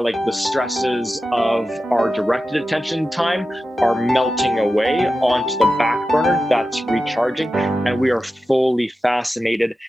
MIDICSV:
0, 0, Header, 1, 2, 480
1, 0, Start_track
1, 0, Key_signature, 1, "major"
1, 0, Tempo, 617920
1, 109, Time_signature, 3, 2, 24, 8
1, 1547, Tempo, 604839
1, 4427, Tempo, 644468
1, 7132, End_track
2, 0, Start_track
2, 0, Title_t, "Grand piano"
2, 0, Program_c, 0, 0
2, 107, Note_on_c, 0, 79, 92
2, 109, Note_on_c, 0, 55, 56
2, 227, Note_off_c, 0, 55, 0
2, 227, Note_on_c, 0, 62, 38
2, 254, Note_off_c, 0, 79, 0
2, 349, Note_on_c, 0, 67, 44
2, 349, Note_on_c, 0, 81, 82
2, 356, Note_off_c, 0, 62, 0
2, 470, Note_on_c, 0, 59, 47
2, 478, Note_off_c, 0, 67, 0
2, 568, Note_off_c, 0, 81, 0
2, 590, Note_on_c, 0, 79, 83
2, 594, Note_on_c, 0, 55, 55
2, 598, Note_off_c, 0, 59, 0
2, 710, Note_on_c, 0, 62, 35
2, 711, Note_off_c, 0, 55, 0
2, 830, Note_on_c, 0, 67, 50
2, 838, Note_off_c, 0, 62, 0
2, 920, Note_off_c, 0, 79, 0
2, 950, Note_on_c, 0, 59, 47
2, 955, Note_on_c, 0, 78, 73
2, 957, Note_off_c, 0, 67, 0
2, 1064, Note_on_c, 0, 76, 82
2, 1066, Note_on_c, 0, 55, 51
2, 1073, Note_off_c, 0, 78, 0
2, 1077, Note_off_c, 0, 59, 0
2, 1184, Note_off_c, 0, 55, 0
2, 1191, Note_on_c, 0, 62, 38
2, 1282, Note_off_c, 0, 76, 0
2, 1308, Note_on_c, 0, 74, 64
2, 1310, Note_on_c, 0, 67, 42
2, 1316, Note_off_c, 0, 62, 0
2, 1427, Note_on_c, 0, 59, 45
2, 1435, Note_off_c, 0, 67, 0
2, 1545, Note_on_c, 0, 75, 79
2, 1546, Note_off_c, 0, 59, 0
2, 1546, Note_off_c, 0, 74, 0
2, 1546, Note_on_c, 0, 55, 56
2, 1663, Note_off_c, 0, 55, 0
2, 1671, Note_on_c, 0, 63, 40
2, 1784, Note_on_c, 0, 67, 51
2, 1794, Note_off_c, 0, 63, 0
2, 1906, Note_on_c, 0, 60, 45
2, 1910, Note_off_c, 0, 67, 0
2, 2025, Note_on_c, 0, 55, 57
2, 2030, Note_off_c, 0, 60, 0
2, 2137, Note_on_c, 0, 63, 42
2, 2140, Note_off_c, 0, 55, 0
2, 2258, Note_on_c, 0, 67, 46
2, 2266, Note_off_c, 0, 63, 0
2, 2382, Note_on_c, 0, 60, 50
2, 2386, Note_off_c, 0, 67, 0
2, 2503, Note_on_c, 0, 55, 61
2, 2507, Note_off_c, 0, 60, 0
2, 2617, Note_off_c, 0, 55, 0
2, 2623, Note_on_c, 0, 63, 47
2, 2732, Note_on_c, 0, 67, 43
2, 2746, Note_off_c, 0, 63, 0
2, 2853, Note_on_c, 0, 60, 45
2, 2861, Note_off_c, 0, 67, 0
2, 2966, Note_on_c, 0, 79, 105
2, 2968, Note_on_c, 0, 55, 65
2, 2975, Note_off_c, 0, 60, 0
2, 2977, Note_off_c, 0, 75, 0
2, 3090, Note_off_c, 0, 55, 0
2, 3094, Note_on_c, 0, 62, 48
2, 3188, Note_off_c, 0, 79, 0
2, 3212, Note_on_c, 0, 81, 109
2, 3216, Note_on_c, 0, 67, 59
2, 3223, Note_off_c, 0, 62, 0
2, 3335, Note_on_c, 0, 59, 60
2, 3343, Note_off_c, 0, 67, 0
2, 3431, Note_off_c, 0, 81, 0
2, 3448, Note_on_c, 0, 79, 105
2, 3451, Note_on_c, 0, 55, 61
2, 3462, Note_off_c, 0, 59, 0
2, 3569, Note_on_c, 0, 62, 46
2, 3570, Note_off_c, 0, 55, 0
2, 3695, Note_on_c, 0, 67, 56
2, 3698, Note_off_c, 0, 62, 0
2, 3779, Note_off_c, 0, 79, 0
2, 3814, Note_on_c, 0, 59, 51
2, 3816, Note_on_c, 0, 78, 99
2, 3821, Note_off_c, 0, 67, 0
2, 3927, Note_on_c, 0, 79, 98
2, 3930, Note_on_c, 0, 48, 75
2, 3935, Note_off_c, 0, 59, 0
2, 3936, Note_off_c, 0, 78, 0
2, 4051, Note_off_c, 0, 48, 0
2, 4053, Note_on_c, 0, 60, 53
2, 4168, Note_on_c, 0, 81, 95
2, 4172, Note_on_c, 0, 64, 48
2, 4176, Note_off_c, 0, 79, 0
2, 4184, Note_off_c, 0, 60, 0
2, 4299, Note_on_c, 0, 55, 56
2, 4306, Note_off_c, 0, 64, 0
2, 4420, Note_on_c, 0, 83, 124
2, 4421, Note_off_c, 0, 81, 0
2, 4423, Note_on_c, 0, 50, 74
2, 4425, Note_off_c, 0, 55, 0
2, 4539, Note_off_c, 0, 50, 0
2, 4542, Note_on_c, 0, 62, 52
2, 4658, Note_on_c, 0, 67, 61
2, 4666, Note_off_c, 0, 62, 0
2, 4746, Note_off_c, 0, 83, 0
2, 4776, Note_on_c, 0, 59, 63
2, 4780, Note_on_c, 0, 81, 110
2, 4783, Note_off_c, 0, 67, 0
2, 4890, Note_on_c, 0, 79, 120
2, 4896, Note_on_c, 0, 50, 72
2, 4898, Note_off_c, 0, 81, 0
2, 4902, Note_off_c, 0, 59, 0
2, 5007, Note_on_c, 0, 62, 48
2, 5012, Note_off_c, 0, 50, 0
2, 5127, Note_on_c, 0, 67, 58
2, 5137, Note_off_c, 0, 62, 0
2, 5180, Note_off_c, 0, 79, 0
2, 5250, Note_on_c, 0, 59, 50
2, 5257, Note_off_c, 0, 67, 0
2, 5366, Note_on_c, 0, 78, 103
2, 5370, Note_on_c, 0, 50, 66
2, 5374, Note_off_c, 0, 59, 0
2, 5492, Note_off_c, 0, 50, 0
2, 5494, Note_on_c, 0, 60, 49
2, 5621, Note_on_c, 0, 62, 46
2, 5627, Note_off_c, 0, 60, 0
2, 5747, Note_on_c, 0, 57, 52
2, 5751, Note_off_c, 0, 62, 0
2, 5832, Note_off_c, 0, 78, 0
2, 5850, Note_on_c, 0, 43, 76
2, 5852, Note_on_c, 0, 50, 69
2, 5854, Note_on_c, 0, 59, 65
2, 5855, Note_on_c, 0, 62, 74
2, 5857, Note_on_c, 0, 67, 81
2, 5857, Note_on_c, 0, 79, 69
2, 5858, Note_on_c, 0, 71, 65
2, 5867, Note_off_c, 0, 57, 0
2, 6125, Note_off_c, 0, 43, 0
2, 6126, Note_off_c, 0, 50, 0
2, 6127, Note_off_c, 0, 59, 0
2, 6127, Note_off_c, 0, 62, 0
2, 6128, Note_off_c, 0, 67, 0
2, 6129, Note_off_c, 0, 71, 0
2, 6129, Note_off_c, 0, 79, 0
2, 7132, End_track
0, 0, End_of_file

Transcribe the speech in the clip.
like the stresses of our directed attention time are melting away onto the back burner. That's recharging. And we are fully fascinated